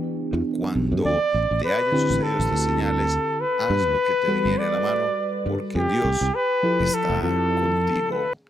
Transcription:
Already playing: E3 B3 D4 G4
0.33 E2
0.75 B1
0.92 G2
1.05 D2 D5
1.34 A1
1.51 A1
1.64 B4
1.92 D3 C4 E4 G4
2.10 A1
2.23 A4
2.39 A1
2.52 D2
2.82 A4
3.41 B4
3.70 G2
3.86 D2
4.28 G3 F#4 A4 B4
4.45 G1
4.58 D5
5.46 G2
5.75 F2 G4
6.04 C2
6.21 C2
6.35 B4
6.63 F3 E4 G4 A4
6.80 F1
6.94 A4
7.09 F1
7.22 F2 A4
8.11 B4

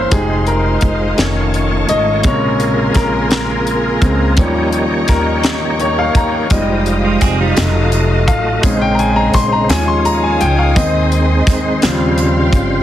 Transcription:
Already playing: E3 A#3 C#4 E4 C5 E5 F5 C6
0.11 F1 G3 G#3 D#4 F4 G4 G#4 C5 D#5 F5, kick, closed hi-hat
0.20 G#3
0.47 A#4, closed hi-hat
0.81 F1, kick, closed hi-hat
1.18 F1 D#3 A3 C#4 D#4 F4 C#5 A5 C#6, snare, closed hi-hat
1.54 closed hi-hat
1.89 G#1 D#5, closed hi-hat
2.23 A#1 C3 C#3 G#3 A#3 F4 G#4 A#4 C#5 G#5 A#5 C6, kick, closed hi-hat
2.60 closed hi-hat
2.94 A#1 A#4, kick, snare, closed hi-hat
3.31 A#4, snare, closed hi-hat
3.67 closed hi-hat
4.02 C#2 C#3 G#3 C4, kick, closed hi-hat
4.37 D#2 F3 G3 A#3 C#4 D#4 G4 C#5 D#5 G5 C#6, kick, closed hi-hat
4.73 closed hi-hat
5.08 D#2 A#4, kick, snare, closed hi-hat
5.44 snare, closed hi-hat
5.80 C#5, closed hi-hat
5.99 F5
6.15 D#2 A#5, kick, closed hi-hat
6.50 F1 F3 G3 G#3 D#4 F4 G4 D#5 F5 D#6, kick, closed hi-hat, tambourine
6.86 closed hi-hat
7.04 G#3 F4
7.21 F1 C4 G#4, kick, snare, closed hi-hat, tambourine
7.41 G3 D#4
7.57 F1 F#3 A3 D#4 F4 F#4 D#5 A5, snare, closed hi-hat, tambourine
7.92 closed hi-hat, tambourine
8.28 A1 F5, kick, closed hi-hat
8.63 A#1 C#3 G#3 C4 C#4 D#4 C5 D#5 G#5 C6, kick, closed hi-hat, tambourine
8.82 G5
8.95 A#5
8.99 G#5, closed hi-hat
9.16 A#5
9.34 A#1 C6, kick, snare, closed hi-hat, tambourine
9.53 A#5
9.69 D#2 F3 G3 G#3 C#4 D#4 F4 C#5 F5 G#5 D#6, snare, closed hi-hat, tambourine
9.77 G#3
9.88 C6
10.05 A#5, closed hi-hat, tambourine
10.24 G#5
10.41 C#2 G5, closed hi-hat
10.59 F5
10.75 D#2 D#3 G#3 C4 D#4 C5 D#5 C6, kick, closed hi-hat, tambourine
11.12 closed hi-hat
11.47 D#2, kick, snare, closed hi-hat, tambourine
11.82 D#2 C#3 F3 F#3 G3 C4 F4 C5 F5 G5, snare, closed hi-hat, tambourine
11.90 G3
12.18 closed hi-hat, tambourine
12.53 G1, kick, closed hi-hat

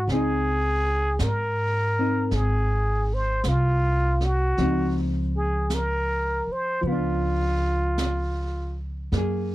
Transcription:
Already playing: C#4 D#4
0.07 C#2 G#4, brush sweep, snare
0.12 C4 D#4
1.19 G#2 A#4, brush sweep, snare, hi-hat pedal
1.99 C4 D#4
2.31 G#1 G#4, brush sweep, snare
3.14 C5
3.44 C2, brush sweep, snare, hi-hat pedal
3.48 F4
4.20 snare
4.25 F#4
4.57 C#2 F3 C4, brush sweep, snare
4.63 D#4
5.37 G#4
5.70 brush sweep, snare, hi-hat pedal
5.74 A#4
6.47 muted upright bass stroke
6.52 C5
6.81 C#2 F3, brush sweep
6.87 B3 F4
6.92 D4
7.98 brush sweep, snare, hi-hat pedal
9.12 F#2 A#3, brush sweep, snare
9.17 G#4

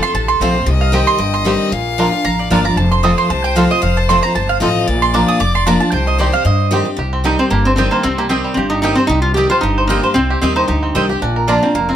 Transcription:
Already playing: F2 A4
0.02 C4 F4 C6
0.14 A1 C3 A5
0.28 C6
0.40 A#1 F3 A3 C4 F4 A4 C5
0.54 C4 F4
0.66 C2 C3 D#5
0.81 F5
0.92 D#3 G3 C4 G4 G5
1.07 C6
1.18 G1 G2 G5
1.34 C6
1.45 D#3 G3 C4 G4
1.72 A#1 A#2 F5
1.98 F3 A#3 D4 F4 A#4
2.12 D4 F4
2.24 A1 F2 A#5
2.39 D5
2.50 G1 F3 A#3 D4 F4 A#4 D5 F5
2.64 D4 F4 A#5
2.76 F1 F2 C5 A5
2.92 C6
3.03 F3 A3 C4 F4 A4 D#6
3.18 C6
3.30 C2 C3 A5
3.44 G5
3.56 F3 A3 C4 F4 A4 F5
3.70 C4 F4 D#5
3.82 F1 F2 F5
3.97 A5
4.09 F3 A3 C4 F4 A4 C6
4.23 C4 F4 A#5
4.35 G1 C3 A5
4.49 F5
4.60 A1 F3 A3 C4 F4 A4 D#5
4.87 A#1 A#2 D5
5.02 C6
5.14 F3 A#3 D4 F4 A#4 D6
5.28 D#6
5.40 F1 F2 D6
5.55 C6
5.67 F3 A#3 D4 F4 A#4 A#5
5.80 D4 F4 A5
5.92 C2 C3 C5 G5
6.07 D#5
6.18 D#3 G3 C4 G4 D5
6.32 C4 G4 F5
6.45 G2 D#5
6.71 D#3 G3 C4 G4
6.85 C4 G4
6.97 C2 C3 G4
7.13 C4
7.24 D#3 G3 C4 D#4 G4 D#5 G5
7.39 C4 C5
7.50 G1 G2 A#3 G4
7.65 C4 C5
7.76 D#3 G3 C4 G4 D#5 G5
7.91 A#3 C5
8.03 C2 C3 C4
8.18 A#3 G4
8.29 D#3 G3 C4 G4 D#5 G5
8.44 G3
8.54 G1 G2 C4 G4
8.70 D#4 G4
8.82 D#3 G3 C4 D#4 G4 D#5 G5
8.95 C4 G4 C5
8.99 C4
9.07 C2 C3 D#4 G4
9.22 F4
9.34 D#3 G3 C4 G4 D#5 G5
9.50 C4 F4 G4 C5
9.61 G1 G2 D#4 G4
9.78 C5
9.87 D#3 G3 A#3 C4 G4 D#5 G5
10.03 C4 G4 C5
10.14 C2 C3 C4
10.30 G4
10.41 D#2 D#3 G3 C4 G4 D#5 G5
10.56 D#4 C5
10.68 D2 G2 D#4 G4
10.83 C4
10.95 C2 D#3 G3 C4 G4 C5 D#5 G5
11.09 C4 G4
11.22 A#1 A#2 D4
11.36 A#4
11.48 F3 A#3 D4 F4 D5 A#5
11.63 A#3 C4 D4 F4
11.75 F1 F2 A#3 A#4
11.89 C4 F4

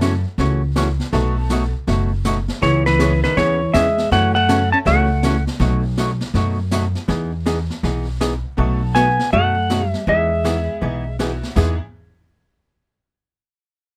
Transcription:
Already playing: F#2 A3 C#4 E4 F#4 A4
0.01 C#3 E3 A3 C#4 F#4, snare, hi-hat pedal
0.38 C#2 C#3 E3 A3 C#4 F#4, brush sweep, snare
0.76 C#3 E3 A3 C#4 F#4, snare, hi-hat pedal
1.00 snare
1.12 B1 B2 F#3 A3 B3 D#4 F#4 A4, brush sweep, snare
1.50 B2 F#3 A3 D#4 F#4, snare, hi-hat pedal
1.87 F#1 B2 F#3 A3 D#4 F#4, brush sweep, snare
2.25 B2 F#3 A3 D#4 F#4, snare, hi-hat pedal
2.48 snare
2.62 C#2 C#3 E3 B3 C#4 G#4 C#5, brush sweep, snare
2.86 E3 B4, snare
2.99 C#3 E3 G#3 B3 C#4 E4 G#4, snare, hi-hat pedal
3.23 D#3 B4, snare
3.37 D#2 C#3 E3 B3 C#4 G#4 C#5, brush sweep, snare
3.74 E2 C#3 E3 G#3 B3 C#4 G#4 E5, snare, hi-hat pedal
3.98 snare
4.11 F#2 C#3 E3 A3 C#4 F#4 F#5, brush sweep, snare
4.35 A3 F#5
4.48 C#3 E3 A3 C#4 E4 F#4 A4, snare, hi-hat pedal
4.72 C#4 A5
4.85 C#2 C#3 E3 A3 C#4 F#4 F#5, brush sweep, snare
5.23 C#3 E3 A3 C#4 F#4, snare, hi-hat pedal
5.47 snare
5.60 B1 B2 F#3 A3 D#4 F#4, brush sweep, snare
5.98 B2 F#3 A3 D#4 F#4, snare, hi-hat pedal
6.21 snare
6.34 F#2 B2 F#3 A3 D#4 F#4, brush sweep, snare
6.71 B2 F#3 A3 D#4 F#4, snare, hi-hat pedal
6.95 snare
7.08 E2 E3 B3 D#4 G#4, brush sweep, snare
7.46 E3 B3 D#4 G#4, snare, hi-hat pedal
7.70 snare
7.83 B1 E3 B3 D#4 G#4, brush sweep, snare
8.21 E3 B3 D#4 G#4, snare, hi-hat pedal
8.57 B1 B2 F#3 A3 B3 D#4 F#4 A4, brush sweep
8.95 B2 F#3 A3 B3 D#4 F#4 G#5, snare, hi-hat pedal
9.19 snare
9.33 F#2 B2 F#3 A3 D#4 F#4 F#5, brush sweep
9.70 B2 F#3 A3 D#4 F#4, snare, hi-hat pedal
9.85 G3 E5
9.94 snare
10.07 E2 E3 G#3 B3 D#4 G#4 E5, brush sweep
10.44 E3 B3 D#4 E4 G#4, snare, hi-hat pedal
10.81 B1 E3 B3 D#4 G#4, brush sweep
11.19 E3 B3 D#4 E4 F#4 G#4, snare, hi-hat pedal
11.43 snare
11.56 E2 E3 B3 D#4 E4 G#4, kick, snare, crash

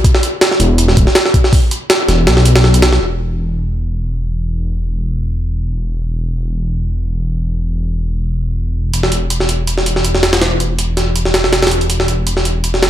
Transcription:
0.04 kick, closed hi-hat
0.15 snare
0.23 closed hi-hat
0.41 snare, closed hi-hat
0.51 snare
0.60 E1, closed hi-hat
0.78 closed hi-hat
0.88 snare
0.97 D1, kick, closed hi-hat
1.07 snare
1.15 snare, closed hi-hat
1.26 snare
1.34 kick, closed hi-hat
1.44 snare
1.53 kick, open hi-hat
1.71 closed hi-hat
1.90 snare, closed hi-hat
2.08 E1, snare, closed hi-hat
2.27 B1, snare, closed hi-hat
2.37 snare
2.45 closed hi-hat
2.56 snare, closed hi-hat
2.64 snare
2.74 closed hi-hat
2.82 snare, closed hi-hat
2.93 snare
3.01 E1
8.93 E1, closed hi-hat
9.03 snare
9.12 closed hi-hat
9.30 closed hi-hat
9.40 snare
9.49 closed hi-hat
9.67 closed hi-hat
9.78 snare
9.86 closed hi-hat
9.96 snare
10.04 closed hi-hat
10.15 snare
10.23 snare, closed hi-hat
10.33 snare, closed hi-hat
10.42 snare, closed hi-hat
10.60 closed hi-hat
10.79 closed hi-hat
10.97 snare, closed hi-hat
11.16 closed hi-hat
11.25 snare
11.34 snare, closed hi-hat
11.44 snare
11.53 snare, closed hi-hat
11.63 snare, closed hi-hat
11.67 snare, closed hi-hat
11.71 closed hi-hat
11.81 closed hi-hat
11.90 closed hi-hat
12.00 snare
12.08 closed hi-hat
12.27 closed hi-hat
12.37 snare
12.45 closed hi-hat
12.64 closed hi-hat
12.74 snare
12.83 snare, closed hi-hat

